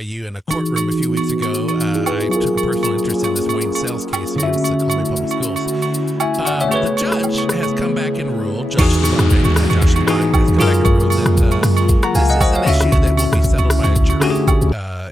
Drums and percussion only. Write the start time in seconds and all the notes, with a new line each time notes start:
0.51 high agogo, shaker
0.66 shaker
0.76 high agogo, shaker
0.91 shaker
1.03 shaker
1.17 high agogo, shaker
1.29 shaker
1.42 high agogo, shaker
1.54 shaker
1.68 high agogo, shaker
1.80 shaker
1.94 shaker
2.06 high agogo, low woodblock, shaker
2.20 shaker
2.31 high agogo, shaker
2.46 shaker
2.57 high agogo, shaker
2.73 shaker
2.83 high agogo, shaker
2.98 shaker
3.10 shaker
3.24 high agogo, shaker
3.36 shaker
3.49 high agogo, shaker
3.61 shaker
3.75 high agogo, shaker
3.87 shaker
4.01 shaker
4.13 high agogo, low woodblock, shaker
4.27 shaker
4.38 high agogo, shaker
4.53 shaker
4.64 high agogo, shaker
4.79 shaker
4.90 high agogo, shaker
5.05 shaker
5.16 shaker
5.30 high agogo, shaker
5.43 shaker
5.56 high agogo, shaker
5.68 shaker
5.82 high agogo, shaker
5.94 shaker
6.08 shaker
6.20 high agogo, low woodblock, shaker
6.34 shaker
6.45 high agogo, shaker
6.60 shaker
6.71 high agogo, shaker
6.86 shaker
6.97 high agogo, shaker
7.12 cross-stick, shaker
7.23 low woodblock, shaker
7.37 high agogo, shaker
7.49 cross-stick, shaker
7.63 high agogo, shaker
8.78 kick, crash, high agogo, shaker
8.93 shaker
9.04 open hi-hat, high agogo, shaker
9.19 cross-stick, shaker
9.30 kick, shaker
9.44 high agogo, shaker
9.56 cross-stick, open hi-hat, shaker
9.70 high agogo, shaker
9.82 kick, shaker
9.96 high agogo, shaker
10.08 cross-stick, open hi-hat, shaker
10.21 shaker
10.34 kick, high agogo, low woodblock, shaker
10.48 shaker
10.59 open hi-hat, high agogo, shaker
10.74 shaker
10.85 kick, high agogo, shaker
11.00 shaker
11.10 open hi-hat, high agogo, shaker
11.26 cross-stick, shaker
11.37 kick, shaker
11.51 high agogo, shaker
11.63 cross-stick, open hi-hat, shaker
11.77 high agogo, shaker
11.89 kick, shaker
12.03 cross-stick, high agogo, shaker
12.15 open hi-hat, shaker
12.28 shaker
12.41 kick, high agogo, low woodblock, shaker
12.55 shaker
12.66 open hi-hat, high agogo, shaker
12.81 cross-stick, shaker
12.92 kick, high agogo, shaker
13.07 shaker
13.17 open hi-hat, high agogo, shaker
13.33 cross-stick, shaker
13.44 kick, shaker
13.58 high agogo, shaker
13.70 cross-stick, open hi-hat, shaker
13.84 high agogo, shaker
13.96 kick, shaker
14.10 high agogo, shaker
14.21 cross-stick, open hi-hat, shaker
14.35 shaker
14.47 kick, high agogo, low woodblock, shaker
14.62 shaker